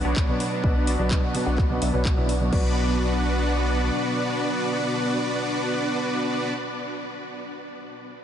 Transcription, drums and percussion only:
0.16 kick loud
0.16 clap loud
0.40 open hi-hat medium
0.64 kick loud
0.87 open hi-hat loud
1.11 kick loud
1.11 clap loud
1.35 open hi-hat medium
1.58 kick loud
1.58 clap soft
1.82 open hi-hat loud
2.05 kick loud
2.05 clap loud
2.29 open hi-hat medium
2.53 kick medium
2.53 crash medium

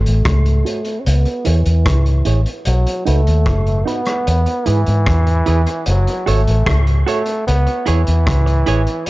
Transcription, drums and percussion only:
0.06 closed hi-hat soft
0.25 kick loud
0.25 cross-stick loud
0.25 closed hi-hat medium
0.46 closed hi-hat soft
0.66 closed hi-hat medium
0.85 closed hi-hat soft
1.06 closed hi-hat medium
1.25 closed hi-hat soft
1.45 closed hi-hat medium
1.66 closed hi-hat medium
1.86 kick loud
1.86 cross-stick loud
1.86 closed hi-hat medium
2.06 closed hi-hat soft
2.25 closed hi-hat medium
2.46 closed hi-hat soft
2.65 closed hi-hat medium
2.87 closed hi-hat medium
3.07 closed hi-hat medium
3.27 closed hi-hat medium
3.46 kick loud
3.46 cross-stick loud
3.46 closed hi-hat medium
3.67 closed hi-hat soft
3.88 closed hi-hat medium
4.05 cross-stick medium
4.05 closed hi-hat soft
4.27 closed hi-hat medium
4.46 closed hi-hat soft
4.66 closed hi-hat medium
4.86 closed hi-hat medium
5.06 kick loud
5.06 cross-stick loud
5.06 closed hi-hat medium
5.27 closed hi-hat medium
5.46 closed hi-hat medium
5.67 closed hi-hat soft
5.86 closed hi-hat medium
6.07 closed hi-hat medium
6.27 closed hi-hat medium
6.47 closed hi-hat soft
6.66 kick loud
6.66 cross-stick loud
6.66 closed hi-hat medium
6.87 closed hi-hat soft
7.08 closed hi-hat medium
7.26 closed hi-hat medium
7.48 closed hi-hat medium
7.67 closed hi-hat soft
7.86 closed hi-hat medium
8.07 closed hi-hat medium
8.27 kick loud
8.27 cross-stick loud
8.27 closed hi-hat loud
8.47 closed hi-hat soft
8.66 closed hi-hat medium
8.87 closed hi-hat soft
9.06 closed hi-hat medium

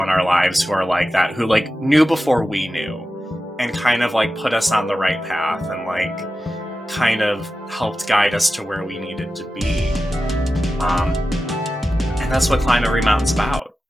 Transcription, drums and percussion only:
0.16 high conga medium
0.58 high conga medium
1.01 high conga medium
1.53 high conga medium
1.94 high conga medium
2.37 high conga medium
2.87 high conga medium
3.31 high conga medium
3.73 high conga medium
4.24 high conga medium
4.67 high conga medium
5.09 high conga medium
5.61 high conga medium
6.04 high conga medium
6.46 high conga medium
6.97 high conga medium
7.40 high conga medium
7.82 high conga medium
8.33 high conga medium
8.76 high conga medium
9.18 high conga medium
9.61 kick loud
9.61 closed hi-hat loud
9.61 crash loud
9.70 high conga medium
9.78 kick loud
9.78 closed hi-hat medium
9.95 snare loud
9.95 closed hi-hat medium
10.12 open hi-hat medium
10.12 high conga medium
10.29 snare soft
10.29 closed hi-hat medium
10.46 closed hi-hat medium
10.55 snare soft
10.55 high conga loud
10.63 snare loud
10.63 closed hi-hat medium
10.80 open hi-hat medium
10.89 snare soft
10.98 kick loud
10.98 closed hi-hat medium
11.07 high conga loud
11.15 closed hi-hat medium
11.32 snare loud
11.32 closed hi-hat medium
11.49 snare medium
11.49 open hi-hat medium
11.49 high conga medium
11.66 closed hi-hat loud
11.83 kick loud
11.83 snare soft
11.83 closed hi-hat medium
11.92 high conga medium
12.00 snare loud
12.00 closed hi-hat medium
12.09 kick medium
12.17 open hi-hat medium
12.34 kick loud
12.34 closed hi-hat medium
12.43 high conga loud
12.51 kick loud
12.51 closed hi-hat medium
12.68 snare loud
12.68 closed hi-hat medium
12.85 open hi-hat medium
12.85 high conga medium
13.02 snare soft
13.02 closed hi-hat medium
13.19 closed hi-hat medium
13.28 snare soft
13.28 high conga loud
13.36 snare loud
13.36 closed hi-hat medium
13.53 open hi-hat medium

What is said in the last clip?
in our lives who are like that who like knew before we knew and kind of like put us on the right path and like kind of helped guide us to where we needed to be. Um and that's what climb every mountain's about.